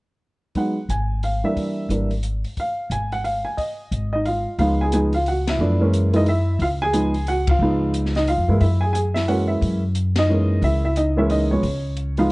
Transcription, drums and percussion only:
0.55 kick, open hi-hat
0.90 closed hi-hat
1.23 open hi-hat
1.56 kick, open hi-hat
1.90 closed hi-hat
2.11 open hi-hat
2.23 closed hi-hat
2.44 open hi-hat
2.57 kick, open hi-hat
2.91 closed hi-hat
3.12 open hi-hat
3.25 open hi-hat
3.58 kick, open hi-hat
3.92 closed hi-hat
4.26 open hi-hat
4.59 kick, open hi-hat
4.92 closed hi-hat
5.13 open hi-hat
5.26 open hi-hat
5.47 snare, ride
5.93 closed hi-hat
6.14 open hi-hat
6.26 open hi-hat
6.60 kick, open hi-hat
6.93 closed hi-hat
7.14 open hi-hat
7.27 open hi-hat
7.47 kick, ride
7.94 closed hi-hat
8.06 snare
8.15 snare, open hi-hat
8.28 open hi-hat
8.61 kick, open hi-hat
8.95 closed hi-hat
9.16 snare, open hi-hat
9.28 open hi-hat
9.62 kick, open hi-hat
9.95 closed hi-hat
10.16 snare, ride
10.62 kick, open hi-hat
10.96 closed hi-hat
11.30 open hi-hat
11.63 kick, open hi-hat
11.97 closed hi-hat
12.17 open hi-hat

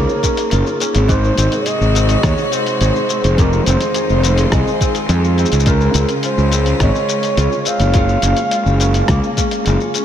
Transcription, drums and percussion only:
0.09 shaker
0.23 kick, closed hi-hat, shaker
0.37 closed hi-hat, shaker
0.51 closed hi-hat, shaker
0.66 shaker
0.80 closed hi-hat, shaker
0.95 closed hi-hat, shaker
1.09 kick, closed hi-hat, shaker
1.24 shaker
1.38 closed hi-hat, shaker
1.52 closed hi-hat, shaker
1.66 closed hi-hat, shaker
1.81 shaker
1.95 closed hi-hat, shaker
2.09 closed hi-hat, shaker
2.23 kick, cross-stick, closed hi-hat, shaker
2.38 shaker
2.52 closed hi-hat, shaker
2.66 closed hi-hat, shaker
2.81 closed hi-hat, shaker
2.96 shaker
3.09 closed hi-hat, shaker
3.24 closed hi-hat, shaker
3.38 kick, closed hi-hat, shaker
3.53 shaker
3.66 closed hi-hat, shaker
3.81 closed hi-hat, shaker
3.94 closed hi-hat, shaker
4.09 shaker
4.24 closed hi-hat, shaker
4.38 closed hi-hat, shaker
4.52 kick, cross-stick, closed hi-hat, shaker
4.67 shaker
4.81 kick, closed hi-hat, shaker
4.95 closed hi-hat, shaker
5.09 closed hi-hat, shaker
5.24 shaker
5.38 closed hi-hat, shaker
5.45 shaker
5.52 closed hi-hat, shaker
5.60 shaker
5.66 kick, closed hi-hat, shaker
5.81 shaker
5.94 closed hi-hat, shaker
6.09 closed hi-hat, shaker
6.23 closed hi-hat, shaker
6.38 shaker
6.52 closed hi-hat, shaker
6.66 closed hi-hat, shaker
6.80 kick, cross-stick, closed hi-hat, shaker
6.95 shaker
7.09 closed hi-hat, shaker
7.23 closed hi-hat, shaker
7.37 closed hi-hat, shaker
7.52 shaker
7.65 closed hi-hat, shaker
7.80 closed hi-hat, shaker
7.94 kick, closed hi-hat, shaker
8.09 shaker
8.22 closed hi-hat, shaker
8.37 closed hi-hat, shaker
8.51 closed hi-hat, shaker
8.66 shaker
8.80 closed hi-hat, shaker
8.94 closed hi-hat, shaker
9.08 kick, cross-stick, closed hi-hat, shaker
9.23 shaker
9.37 kick, closed hi-hat, shaker
9.51 closed hi-hat, shaker
9.66 closed hi-hat, shaker
9.80 shaker
9.94 closed hi-hat, shaker

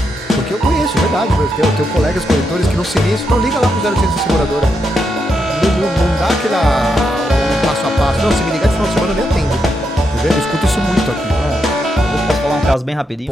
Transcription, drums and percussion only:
0.17 ride
0.30 snare, ride
0.50 ride
0.63 kick, ride
0.83 ride
0.97 snare, ride
1.17 ride
1.30 kick, snare, ride
1.50 ride
1.63 snare, ride
1.83 ride
1.96 kick, ride
2.16 ride
2.30 snare, ride
2.49 ride
2.63 kick, snare, ride
2.83 snare, ride
2.97 snare, ride
3.16 ride
3.29 kick, ride
3.50 snare, ride
3.63 snare, ride
3.83 ride
3.96 kick, snare, ride
4.16 snare, ride
4.30 snare, ride
4.50 ride
4.63 kick, snare, ride
4.83 snare, ride
4.96 snare, ride
5.16 ride
5.30 kick, ride
5.50 ride
5.63 kick, snare, ride
5.83 ride
5.96 kick, snare, ride
6.16 ride
6.30 snare, ride
6.50 ride
6.63 kick, ride
6.83 snare, ride
6.97 kick, snare, ride
7.17 ride
7.30 kick, ride
7.50 snare, ride
7.63 snare, ride
7.83 ride
7.97 kick, ride
8.17 snare, ride
8.31 kick, snare, ride
8.51 ride
8.64 kick, ride
8.84 snare, ride
8.97 snare, ride
9.17 ride
9.31 kick, snare, ride
9.51 snare, ride
9.64 kick, snare, ride
9.84 ride
9.97 kick, snare, ride
10.17 snare, ride
10.30 snare, ride
10.50 ride
10.64 kick, snare, ride
10.84 ride
10.97 kick, snare, ride
11.17 ride
11.30 kick, ride
11.50 ride
11.64 snare, ride
11.84 ride
11.97 kick, ride
12.17 snare, ride
12.30 kick, snare, ride
12.50 ride
12.63 kick, ride

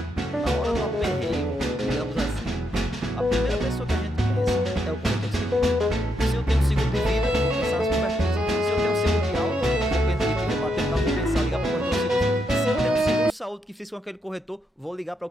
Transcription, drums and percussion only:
0.18 brush sweep, snare
0.46 snare, hi-hat pedal
0.64 snare
0.75 brush sweep, snare
1.04 snare, hi-hat pedal
1.21 snare
1.32 brush sweep, snare
1.61 snare, hi-hat pedal
1.79 snare
1.90 brush sweep, snare
2.18 snare, hi-hat pedal
2.36 snare
2.47 brush sweep, snare
2.76 snare, hi-hat pedal
2.92 snare
3.03 brush sweep, snare
3.32 snare, hi-hat pedal
3.49 snare
3.60 brush sweep, snare
3.89 snare, hi-hat pedal
4.18 brush sweep, snare
4.47 snare, hi-hat pedal
4.65 snare
4.76 brush sweep, snare
5.05 snare, hi-hat pedal
5.22 snare
5.33 brush sweep, snare
5.63 snare, hi-hat pedal
5.80 snare
5.91 brush sweep, snare
6.20 snare, hi-hat pedal
6.49 brush sweep, snare
6.78 snare, hi-hat pedal
6.95 snare
7.06 brush sweep, snare
7.34 snare, hi-hat pedal
7.52 snare
7.63 brush sweep, snare
7.92 snare, hi-hat pedal
8.09 snare
8.20 brush sweep, snare
8.48 snare, hi-hat pedal
8.66 snare
8.77 brush sweep, snare
9.06 snare, hi-hat pedal
9.23 snare
9.35 brush sweep, snare
9.63 snare, hi-hat pedal
9.80 snare
9.92 brush sweep, snare
10.20 snare, hi-hat pedal
10.37 snare
10.49 brush sweep, snare
10.78 snare, hi-hat pedal
10.95 kick, snare
11.07 brush sweep, snare
11.35 snare, hi-hat pedal
11.64 brush sweep, snare
11.92 snare, hi-hat pedal
12.10 snare
12.21 brush sweep, snare
12.50 snare, hi-hat pedal
12.67 snare
12.78 brush sweep, snare
12.95 snare
13.07 snare, hi-hat pedal

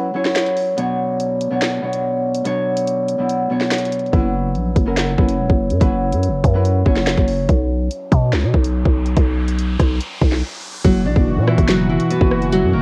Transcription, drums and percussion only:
0.25 snare
0.36 snare, clap, closed hi-hat
0.46 closed hi-hat
0.57 open hi-hat
0.78 closed hi-hat
1.20 closed hi-hat
1.41 closed hi-hat
1.62 snare, clap, closed hi-hat
1.93 closed hi-hat
2.35 closed hi-hat
2.45 closed hi-hat
2.77 closed hi-hat
2.87 closed hi-hat
3.08 closed hi-hat
3.29 closed hi-hat
3.61 snare
3.71 snare, clap, closed hi-hat
3.78 closed hi-hat
3.85 closed hi-hat
3.92 closed hi-hat, open hi-hat
3.99 closed hi-hat
4.06 closed hi-hat
4.13 kick, closed hi-hat
4.55 closed hi-hat
4.76 kick, closed hi-hat
4.97 snare, clap, closed hi-hat
5.18 kick
5.29 closed hi-hat
5.50 kick
5.70 closed hi-hat
5.81 kick, closed hi-hat
6.12 closed hi-hat
6.23 closed hi-hat
6.44 kick, closed hi-hat
6.65 closed hi-hat
6.86 kick
6.96 snare
7.07 snare, clap, closed hi-hat
7.17 kick, closed hi-hat
7.28 open hi-hat
7.49 kick, closed hi-hat
7.91 closed hi-hat
8.12 kick, closed hi-hat
8.33 snare, clap, closed hi-hat
8.54 kick
8.64 closed hi-hat
8.85 kick
9.06 closed hi-hat
9.17 kick, closed hi-hat
9.48 closed hi-hat
9.59 closed hi-hat
9.80 kick, cross-stick, closed hi-hat
10.01 closed hi-hat
10.22 kick
10.32 snare
10.85 kick, closed hi-hat
11.16 kick
11.48 cross-stick
11.58 kick, closed hi-hat
11.69 snare, clap, closed hi-hat
12.00 closed hi-hat
12.11 closed hi-hat
12.21 kick
12.31 cross-stick
12.42 closed hi-hat
12.52 closed hi-hat

